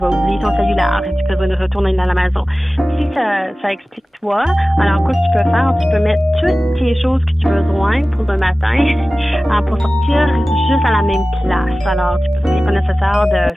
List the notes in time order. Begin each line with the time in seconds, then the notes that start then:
Already playing: G1 G5
0.11 D#3 C4 D4 A#4 G5
0.41 A#1 F5 G5
0.79 D5
0.99 C2
1.11 C2
1.78 C2
2.45 D2
2.77 C4 D4 D#4 F4
4.45 D#2 G5
4.77 F3 D4 D#4 G4
5.11 F2 F5
5.45 F3 D4 D#4 A#4
5.78 D#2 D#5
6.44 C#2 E3 B3 D#4 F#4 B4
6.78 D2
7.12 D#2
7.44 A#3 D4 D#4 F4
7.79 D2
8.12 C2
8.45 D2
8.77 A#3 D4 D#4 F4 A#5
8.99 G5
9.11 C2 D4 A#4 F5
9.33 F4 D5 D#5
9.44 C#2 D4 A#4 D5
9.66 A#3 G4
9.78 D2 A#5
10.10 D#3 A#3 C4 F#4
10.45 D#2 A5
11.11 A#1 F#5
11.43 D#3 A#3 C4 F#4
11.78 A1 D5
12.11 C#2
12.43 D2 D#3 A#3 C4 F#4
12.47 F#5
13.11 C2 D#5
13.44 D#3 A#3 C4 F#4